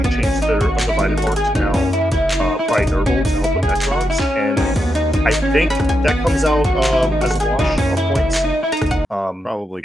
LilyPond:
<<
  \new Staff \with { instrumentName = "Synth pluck" } { \time 4/4 \key gis \minor \tempo 4 = 159 r1 | r1 | r1 | r2. b''8 gis''8 |
fis''1 | r2. ais''8 fis''8 | }
  \new Staff \with { instrumentName = "Clean electric guitar" } { \time 4/4 \key gis \minor b8 cis'8 dis'8 fis'8. e'8 dis'16 fis'8 gis'8 | dis'8 cis'8 e'8 e'8. dis'8 e'16 dis'4 | cis'8 dis'8 e'8 gis'8. fis'8 e'16 cis'4 | cis'8 b8 dis'8 dis'8. cis'8 dis'16 cis'4 |
b8 cis'8 dis'8 fis'8. e'8 dis'16 fis'8 gis'8 | dis'8 cis'8 e'8 e'8. dis'8 e'16 dis'4 | }
  \new Staff \with { instrumentName = "Grand piano" } { \time 4/4 \key gis \minor <dis gis b fis'>2~ <dis gis b fis'>8 <dis gis b fis'>4. | <e ais cis' fis'>1~ | <e ais cis' fis'>1 | <dis gis b fis'>1~ |
<dis gis b fis'>2~ <dis gis b fis'>8 <dis gis b fis'>4. | <e ais cis' fis'>1 | }
  \new Staff \with { instrumentName = "Brass ensemble" } { \clef bass \time 4/4 \key gis \minor r1 | r1 | r1 | <b,, gis, dis>8 r2. r8 |
r1 | <ais,, fis, cis>8 r2. r8 | }
  \new Staff \with { instrumentName = "808-style bass" } { \clef bass \time 4/4 \key gis \minor gis,,8 gis,,4 gis,,2~ gis,,8 | fis,,8 fis,4 fis,,4 r8. fis,,16 fis,,8 | fis,,8 fis,,8. fis,16 fis,,4. r4 | gis,,8 dis,4 gis,,4.~ gis,,16 gis,,16 b,,8 |
gis,,8 gis,,4 gis,,2~ gis,,8 | fis,,8 fis,4 fis,,4 r8. fis,,16 fis,,8 | }
  \new DrumStaff \with { instrumentName = "Drums" } \drummode { \time 4/4 <hh bd>8 <hho bd>8 hh8 <hh bd>8 <hc hh>8 hh8 <hh ss>32 hh32 <hh ss>32 hh32 hh8 | <hh bd>8 <hho bd>8 hh8 <hh bd>8 <hc hh>4 <hh ss>32 hh32 <hh bd ss>32 hh32 <hh bd>8 | <hh bd>8 <hho bd>8 \tuplet 3/2 { hh16 r16 r16 <hh bd>16 hh16 hh16 } <hc hh>8 hh8 <bd sn>4 | <cymc hh bd>8 <hho bd>8 hh8 <hh bd>8 <hc hh>4 <hh ss>32 hh32 <hh bd ss>32 hh32 <hh bd>8 |
<hh bd>8 <hho bd>8 hh8 <hh bd>8 <hc hh>8 hh8 <hh ss>32 hh32 <hh ss>32 hh32 hh8 | <hh bd>8 <hho bd>8 hh8 <hh bd>8 <hc hh>4 <hh ss>32 hh32 <hh bd ss>32 hh32 <hh bd>8 | }
>>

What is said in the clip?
You change their undivided mark to now uh, probably Nurgle to help with Necrons, and I think that comes out um, as a wash on points. Um, probably.